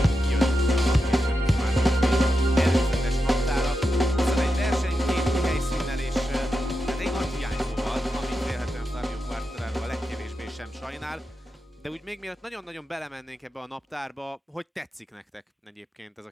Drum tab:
HH |o---o---o---o---o---o---o-x-----|o---o---o-x-o-o-o---o---o-o-o---|o---o---o---o---o---o---o-x-o-o-|o---o---o-x-o---o-o-o-o-o---o---|
SD |--------o-o---o---o---o-o-------|--o---o-o---o-o-o-------o-o-o---|--------o-o---o-------o-o---o-o-|o-o---o-o-----o-o-o-o-o-o-o---o-|
BD |o-------------------o-----------|o-------------------------------|o-------------------o-----------|--------------------------------|

HH |o---o---o---o---o---o---o-x-o-oo|o---o---o-x-o-o-o-o-o-o-ooooo---|o---o---o---o---o---o---o-x-o-o-|o---o---o-x-o---o-o-o-o-o---o---|
SD |--------o-o-o-o-o-o---o-o---o-oo|--o---o-o---o-o-o-o-o-o-oooo--o-|--------o-o---o-------o-o---o-o-|o-o---o-o-----o-o-o-o-o-o-o---o-|
BD |o-------------------o-----------|o---------------------------o---|o-------------------o-----------|--------------------------------|

HH |o---o---o---o---o---o---o-x-o---|o---o---o-x-o---o---ooooo---o---|
SD |--------o-o---o---o---o-o-------|--o---o-o-----------oooo--o-o-o-|
BD |o-------------------o-------o---|o-----------o-------------------|